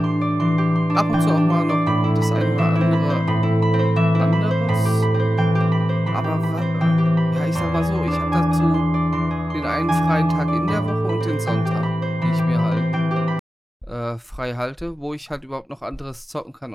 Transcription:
0.00 1.85 A2 soft
0.00 0.39 E3 soft
0.00 0.89 D4 soft
0.00 2.03 E4 soft
0.00 0.57 G4 soft
0.00 0.20 D5 soft
0.00 1.13 G5 soft
0.00 0.38 C6 medium
0.21 0.93 D5 soft
0.40 1.12 E3 soft
0.40 0.74 C6 medium
0.58 1.28 G4 medium
0.76 1.49 C6 medium
0.90 1.36 D4 medium
0.95 1.68 D5 medium
1.13 1.89 E3 medium
1.13 5.04 G5 medium
1.29 4.84 G4 soft
1.38 4.72 D4 soft
1.50 5.40 C6 medium
1.69 4.72 D5 medium
1.86 3.27 A2 medium
1.86 2.21 B5 medium
2.04 2.74 E4 soft
2.22 2.92 B5 medium
2.35 2.80 C4 soft
2.41 3.09 C5 medium
2.58 3.95 E3 medium
2.58 3.95 E5 medium
2.75 3.42 E4 medium
2.81 3.72 C4 medium
2.93 3.26 B5 medium
3.10 3.78 C5 medium
3.27 4.67 A2 medium
3.27 3.61 B5 medium
3.43 4.14 E4 medium
3.62 4.31 B5 medium
3.74 4.18 C4 medium
3.79 4.50 C5 medium
3.96 4.71 E3 soft
3.96 7.86 E5 medium
4.15 8.05 E4 medium
4.20 5.13 C4 soft
4.33 4.68 B5 medium
4.51 5.18 C5 medium
4.68 7.62 A2 medium
4.68 5.01 B5 medium
4.85 5.54 G4 soft
5.02 5.71 B5 medium
5.14 5.59 C4 soft
5.19 5.88 C5 soft
5.37 6.06 E3 soft
5.37 6.79 G5 medium
5.55 6.23 G4 medium
5.60 6.56 C4 medium
5.72 6.05 B5 medium
5.89 6.60 C5 medium
6.06 6.80 E3 soft
6.06 6.42 B5 medium
6.24 6.97 G4 soft
6.43 7.16 B5 medium
6.57 7.04 C4 soft
6.61 7.35 C5 soft
6.81 7.61 E3 soft
6.81 7.61 G5 medium
6.98 7.60 G4 soft
7.06 10.96 C4 soft
7.17 7.60 B5 soft
7.36 11.26 C5 soft
7.55 10.68 E2 soft
7.55 7.94 C6 medium
7.74 8.50 G#4 soft
7.95 8.73 C6 soft
8.07 8.59 D4 soft
8.13 8.93 D5 soft
8.32 9.12 E3 soft
8.32 9.87 G#5 soft
8.51 9.29 G#4 soft
8.60 9.61 D4 soft
8.74 9.11 C6 soft
8.94 9.68 D5 soft
9.13 9.88 E3 soft
9.13 9.49 C6 soft
9.31 10.06 G#4 soft
9.50 10.28 C6 soft
9.62 10.14 D4 soft
9.69 10.47 D5 soft
9.89 10.70 E3 soft
9.89 10.70 G#5 soft
10.07 10.70 G#4 soft
10.15 10.71 D4 soft
10.29 13.39 C6 soft
10.48 10.70 D5 soft
10.68 13.39 A2 medium
10.68 11.08 B5 medium
10.88 11.64 G4 soft
11.09 11.82 B5 soft
11.20 11.70 C4 soft
11.28 12.01 C5 soft
11.47 12.20 E3 soft
11.47 12.92 G5 soft
11.65 12.38 G4 soft
11.71 12.70 C4 soft
11.83 12.21 B5 medium
12.02 12.75 C5 soft
12.22 12.92 E3 soft
12.22 12.57 B5 medium
12.39 13.10 G4 soft
12.59 13.27 B5 soft
12.71 13.15 C4 soft
12.76 13.39 C5 soft
12.93 13.39 E3 soft
12.93 13.39 G5 soft
13.11 13.39 G4 soft
13.16 13.39 C4 soft
13.28 13.39 B5 soft

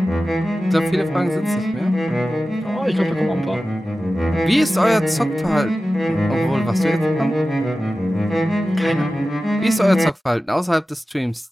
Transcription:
0.08 0.24 E2 medium
0.28 0.43 E3 medium
0.44 0.59 G#3 medium
0.61 0.76 F#3 medium
0.75 0.92 E3 medium
0.94 1.09 D#3 medium
1.10 1.26 C#3 medium
1.26 1.42 D#3 medium
1.43 1.59 G#3 medium
1.61 1.77 A3 medium
1.78 1.94 F#3 medium
1.95 2.12 E3 medium
2.12 2.29 B2 medium
2.31 2.47 D#3 medium
2.49 2.64 A3 medium
2.65 2.81 G#3 medium
2.81 2.97 F#3 medium
2.97 3.14 E3 medium
3.14 3.31 D#3 medium
3.32 3.48 C#3 medium
3.51 3.65 B2 medium
3.65 3.81 A2 medium
3.84 3.99 G#2 medium
3.99 4.15 F#2 medium
4.16 4.31 E2 medium
4.35 4.49 E3 medium
4.53 4.66 G#3 medium
4.68 4.82 F#3 medium
4.82 4.98 E3 medium
5.00 5.15 D#3 medium
5.16 5.31 C#3 medium
5.32 5.47 D#3 medium
5.48 5.64 G#3 medium
5.65 5.81 A3 medium
5.81 5.97 F#3 medium
5.97 6.14 E3 medium
6.15 6.32 G#2 medium
6.34 6.49 E3 medium
6.51 6.66 G#3 medium
6.68 6.83 F#3 medium
6.82 6.98 E3 medium
7.00 7.15 D#3 medium
7.17 7.32 C#3 medium
7.31 7.47 D#3 medium
7.48 7.64 C#3 medium
7.64 7.80 B2 medium
7.79 7.96 A2 medium
7.97 8.13 F#2 medium
8.13 8.29 G#2 medium
8.32 8.47 E3 medium
8.48 8.64 G#3 medium
8.66 8.81 F#3 medium
8.81 8.97 E3 medium
8.97 9.12 D3 medium
9.13 9.29 C#3 medium
9.28 9.45 D3 medium
9.45 9.61 G#3 medium
9.62 9.78 A3 medium
9.80 9.96 F#3 medium
9.95 10.09 E3 medium

